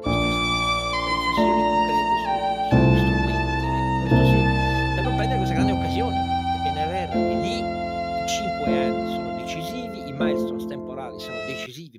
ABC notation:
X:1
M:12/8
L:1/8
Q:3/8=40
K:F
V:1 name="Violin"
d'2 c' b2 g a2 b a2 g | g3 f6 z2 e |]
V:2 name="Grand piano"
B,,,3 [A,Fd]3 [C,,A,Fc]3 [C,,B,Ec]3 | F,,3 [A,Fc]3 [A,Fc]3 [A,Fc]3 |]